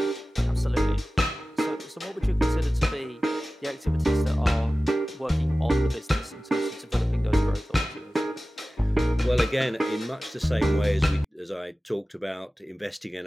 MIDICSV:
0, 0, Header, 1, 5, 480
1, 0, Start_track
1, 0, Key_signature, -3, "major"
1, 0, Tempo, 820232
1, 213, Time_signature, 4, 2, 24, 8
1, 6581, End_track
2, 0, Start_track
2, 0, Title_t, "Clean electric guitar"
2, 0, Program_c, 0, 27
2, 0, Note_on_c, 0, 67, 98
2, 0, Note_on_c, 0, 70, 91
2, 60, Note_off_c, 0, 67, 0
2, 61, Note_off_c, 0, 70, 0
2, 449, Note_on_c, 0, 63, 83
2, 451, Note_on_c, 0, 68, 87
2, 455, Note_on_c, 0, 70, 85
2, 538, Note_off_c, 0, 63, 0
2, 539, Note_off_c, 0, 68, 0
2, 541, Note_off_c, 0, 70, 0
2, 927, Note_on_c, 0, 63, 81
2, 932, Note_on_c, 0, 68, 87
2, 934, Note_on_c, 0, 70, 86
2, 1017, Note_off_c, 0, 63, 0
2, 1020, Note_off_c, 0, 68, 0
2, 1021, Note_off_c, 0, 70, 0
2, 1410, Note_on_c, 0, 63, 87
2, 1415, Note_on_c, 0, 68, 83
2, 1417, Note_on_c, 0, 70, 102
2, 1499, Note_off_c, 0, 63, 0
2, 1502, Note_off_c, 0, 68, 0
2, 1502, Note_off_c, 0, 70, 0
2, 1891, Note_on_c, 0, 63, 86
2, 1893, Note_on_c, 0, 68, 77
2, 1897, Note_on_c, 0, 70, 89
2, 1979, Note_off_c, 0, 63, 0
2, 1980, Note_off_c, 0, 68, 0
2, 1982, Note_off_c, 0, 70, 0
2, 2374, Note_on_c, 0, 62, 79
2, 2377, Note_on_c, 0, 67, 84
2, 2380, Note_on_c, 0, 70, 83
2, 2461, Note_off_c, 0, 62, 0
2, 2462, Note_off_c, 0, 67, 0
2, 2464, Note_off_c, 0, 70, 0
2, 2854, Note_on_c, 0, 62, 89
2, 2858, Note_on_c, 0, 67, 92
2, 2863, Note_on_c, 0, 70, 90
2, 2941, Note_off_c, 0, 62, 0
2, 2943, Note_off_c, 0, 67, 0
2, 2945, Note_off_c, 0, 70, 0
2, 3334, Note_on_c, 0, 62, 82
2, 3338, Note_on_c, 0, 67, 89
2, 3340, Note_on_c, 0, 70, 88
2, 3421, Note_off_c, 0, 62, 0
2, 3423, Note_off_c, 0, 67, 0
2, 3424, Note_off_c, 0, 70, 0
2, 3809, Note_on_c, 0, 62, 80
2, 3814, Note_on_c, 0, 67, 85
2, 3817, Note_on_c, 0, 70, 93
2, 3899, Note_off_c, 0, 62, 0
2, 3901, Note_off_c, 0, 67, 0
2, 3902, Note_off_c, 0, 70, 0
2, 4290, Note_on_c, 0, 63, 91
2, 4294, Note_on_c, 0, 68, 83
2, 4296, Note_on_c, 0, 70, 80
2, 4379, Note_off_c, 0, 63, 0
2, 4381, Note_off_c, 0, 68, 0
2, 4382, Note_off_c, 0, 70, 0
2, 4772, Note_on_c, 0, 63, 77
2, 4775, Note_on_c, 0, 68, 93
2, 4780, Note_on_c, 0, 70, 80
2, 4860, Note_off_c, 0, 63, 0
2, 4861, Note_off_c, 0, 68, 0
2, 4864, Note_off_c, 0, 70, 0
2, 5247, Note_on_c, 0, 63, 90
2, 5247, Note_on_c, 0, 68, 89
2, 5251, Note_on_c, 0, 70, 106
2, 5337, Note_off_c, 0, 63, 0
2, 5338, Note_off_c, 0, 68, 0
2, 5339, Note_off_c, 0, 70, 0
2, 5735, Note_on_c, 0, 63, 79
2, 5737, Note_on_c, 0, 68, 83
2, 5741, Note_on_c, 0, 70, 95
2, 5822, Note_off_c, 0, 63, 0
2, 5822, Note_off_c, 0, 68, 0
2, 5824, Note_off_c, 0, 70, 0
2, 6212, Note_on_c, 0, 62, 81
2, 6219, Note_on_c, 0, 67, 82
2, 6222, Note_on_c, 0, 70, 77
2, 6300, Note_off_c, 0, 62, 0
2, 6304, Note_off_c, 0, 67, 0
2, 6305, Note_off_c, 0, 70, 0
2, 6581, End_track
3, 0, Start_track
3, 0, Title_t, "Fingered electric bass"
3, 0, Program_c, 1, 33
3, 221, Note_on_c, 1, 34, 99
3, 434, Note_off_c, 1, 34, 0
3, 459, Note_on_c, 1, 31, 83
3, 567, Note_off_c, 1, 31, 0
3, 1304, Note_on_c, 1, 32, 89
3, 1406, Note_off_c, 1, 32, 0
3, 1416, Note_on_c, 1, 34, 86
3, 1631, Note_off_c, 1, 34, 0
3, 2264, Note_on_c, 1, 39, 92
3, 2366, Note_off_c, 1, 39, 0
3, 2382, Note_on_c, 1, 38, 92
3, 2834, Note_off_c, 1, 38, 0
3, 3101, Note_on_c, 1, 39, 108
3, 3314, Note_off_c, 1, 39, 0
3, 3342, Note_on_c, 1, 36, 87
3, 3449, Note_off_c, 1, 36, 0
3, 4059, Note_on_c, 1, 34, 98
3, 4273, Note_off_c, 1, 34, 0
3, 4296, Note_on_c, 1, 31, 88
3, 4406, Note_off_c, 1, 31, 0
3, 5144, Note_on_c, 1, 32, 87
3, 5246, Note_off_c, 1, 32, 0
3, 5261, Note_on_c, 1, 34, 84
3, 5474, Note_off_c, 1, 34, 0
3, 6105, Note_on_c, 1, 39, 89
3, 6207, Note_off_c, 1, 39, 0
3, 6222, Note_on_c, 1, 38, 93
3, 6581, Note_off_c, 1, 38, 0
3, 6581, End_track
4, 0, Start_track
4, 0, Title_t, "Muted clean electric guitar strokes"
4, 1051, Note_on_c, 9, 29, 58
4, 1110, Note_off_c, 9, 29, 0
4, 1535, Note_on_c, 9, 29, 52
4, 1594, Note_off_c, 9, 29, 0
4, 2976, Note_on_c, 9, 29, 59
4, 3035, Note_off_c, 9, 29, 0
4, 3454, Note_on_c, 9, 29, 43
4, 3512, Note_off_c, 9, 29, 0
4, 4893, Note_on_c, 9, 29, 50
4, 4952, Note_off_c, 9, 29, 0
4, 5376, Note_on_c, 9, 29, 56
4, 5434, Note_off_c, 9, 29, 0
4, 6581, End_track
5, 0, Start_track
5, 0, Title_t, "Drums"
5, 90, Note_on_c, 9, 42, 51
5, 148, Note_off_c, 9, 42, 0
5, 208, Note_on_c, 9, 42, 95
5, 266, Note_off_c, 9, 42, 0
5, 447, Note_on_c, 9, 42, 69
5, 506, Note_off_c, 9, 42, 0
5, 573, Note_on_c, 9, 42, 55
5, 632, Note_off_c, 9, 42, 0
5, 689, Note_on_c, 9, 36, 115
5, 692, Note_on_c, 9, 42, 87
5, 695, Note_on_c, 9, 37, 127
5, 747, Note_off_c, 9, 36, 0
5, 751, Note_off_c, 9, 42, 0
5, 753, Note_off_c, 9, 37, 0
5, 928, Note_on_c, 9, 42, 76
5, 986, Note_off_c, 9, 42, 0
5, 1053, Note_on_c, 9, 42, 52
5, 1112, Note_off_c, 9, 42, 0
5, 1173, Note_on_c, 9, 42, 83
5, 1232, Note_off_c, 9, 42, 0
5, 1418, Note_on_c, 9, 42, 69
5, 1476, Note_off_c, 9, 42, 0
5, 1534, Note_on_c, 9, 42, 55
5, 1592, Note_off_c, 9, 42, 0
5, 1646, Note_on_c, 9, 42, 99
5, 1652, Note_on_c, 9, 36, 99
5, 1656, Note_on_c, 9, 37, 107
5, 1705, Note_off_c, 9, 42, 0
5, 1711, Note_off_c, 9, 36, 0
5, 1715, Note_off_c, 9, 37, 0
5, 1895, Note_on_c, 9, 46, 75
5, 1953, Note_off_c, 9, 46, 0
5, 2010, Note_on_c, 9, 42, 54
5, 2069, Note_off_c, 9, 42, 0
5, 2134, Note_on_c, 9, 42, 86
5, 2192, Note_off_c, 9, 42, 0
5, 2370, Note_on_c, 9, 42, 79
5, 2428, Note_off_c, 9, 42, 0
5, 2495, Note_on_c, 9, 42, 59
5, 2554, Note_off_c, 9, 42, 0
5, 2610, Note_on_c, 9, 36, 112
5, 2613, Note_on_c, 9, 42, 97
5, 2616, Note_on_c, 9, 37, 116
5, 2668, Note_off_c, 9, 36, 0
5, 2672, Note_off_c, 9, 42, 0
5, 2674, Note_off_c, 9, 37, 0
5, 2848, Note_on_c, 9, 42, 80
5, 2906, Note_off_c, 9, 42, 0
5, 2972, Note_on_c, 9, 42, 56
5, 3030, Note_off_c, 9, 42, 0
5, 3096, Note_on_c, 9, 42, 76
5, 3155, Note_off_c, 9, 42, 0
5, 3339, Note_on_c, 9, 42, 72
5, 3397, Note_off_c, 9, 42, 0
5, 3454, Note_on_c, 9, 42, 57
5, 3512, Note_off_c, 9, 42, 0
5, 3565, Note_on_c, 9, 42, 101
5, 3572, Note_on_c, 9, 36, 115
5, 3575, Note_on_c, 9, 37, 113
5, 3624, Note_off_c, 9, 42, 0
5, 3630, Note_off_c, 9, 36, 0
5, 3634, Note_off_c, 9, 37, 0
5, 3813, Note_on_c, 9, 46, 74
5, 3872, Note_off_c, 9, 46, 0
5, 3933, Note_on_c, 9, 42, 54
5, 3991, Note_off_c, 9, 42, 0
5, 4050, Note_on_c, 9, 42, 83
5, 4109, Note_off_c, 9, 42, 0
5, 4293, Note_on_c, 9, 36, 76
5, 4293, Note_on_c, 9, 42, 69
5, 4351, Note_off_c, 9, 36, 0
5, 4351, Note_off_c, 9, 42, 0
5, 4419, Note_on_c, 9, 42, 55
5, 4478, Note_off_c, 9, 42, 0
5, 4531, Note_on_c, 9, 36, 109
5, 4536, Note_on_c, 9, 42, 92
5, 4538, Note_on_c, 9, 37, 127
5, 4589, Note_off_c, 9, 36, 0
5, 4594, Note_off_c, 9, 42, 0
5, 4597, Note_off_c, 9, 37, 0
5, 4772, Note_on_c, 9, 42, 69
5, 4831, Note_off_c, 9, 42, 0
5, 4899, Note_on_c, 9, 42, 57
5, 4957, Note_off_c, 9, 42, 0
5, 5020, Note_on_c, 9, 42, 84
5, 5078, Note_off_c, 9, 42, 0
5, 5260, Note_on_c, 9, 42, 70
5, 5319, Note_off_c, 9, 42, 0
5, 5377, Note_on_c, 9, 42, 53
5, 5381, Note_on_c, 9, 37, 67
5, 5435, Note_off_c, 9, 42, 0
5, 5439, Note_off_c, 9, 37, 0
5, 5488, Note_on_c, 9, 42, 106
5, 5493, Note_on_c, 9, 36, 113
5, 5498, Note_on_c, 9, 37, 119
5, 5546, Note_off_c, 9, 42, 0
5, 5552, Note_off_c, 9, 36, 0
5, 5557, Note_off_c, 9, 37, 0
5, 5621, Note_on_c, 9, 37, 66
5, 5680, Note_off_c, 9, 37, 0
5, 5737, Note_on_c, 9, 46, 75
5, 5796, Note_off_c, 9, 46, 0
5, 5857, Note_on_c, 9, 42, 55
5, 5915, Note_off_c, 9, 42, 0
5, 5978, Note_on_c, 9, 42, 90
5, 6036, Note_off_c, 9, 42, 0
5, 6216, Note_on_c, 9, 42, 77
5, 6275, Note_off_c, 9, 42, 0
5, 6343, Note_on_c, 9, 42, 55
5, 6401, Note_off_c, 9, 42, 0
5, 6451, Note_on_c, 9, 36, 114
5, 6456, Note_on_c, 9, 42, 85
5, 6459, Note_on_c, 9, 37, 127
5, 6510, Note_off_c, 9, 36, 0
5, 6515, Note_off_c, 9, 42, 0
5, 6517, Note_off_c, 9, 37, 0
5, 6581, End_track
0, 0, End_of_file